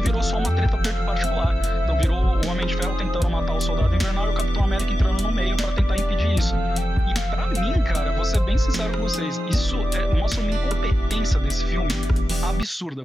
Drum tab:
HH |x-----x-----x-----x-----x-----x-----x-----x-----|x-----x-----x-----x-----x-----x-----x-----x-----|x-----x-----x-----x-----x-----x-----x-----x-----|x-----x-----x-----x-----x-----x-----x-x-x-o-----|
SD |------------o-----------------------o--r--------|------------o-----------------------o--r--------|------------o-----------------------o--r--------|------------o-----r-----------------o--r--------|
BD |o--------o-----------o--------o--o--------------|o--------o-----------o-----o-----------o--------|o--------o-----------o--------o--o--------------|o--------o-----------o-----o-----------o--------|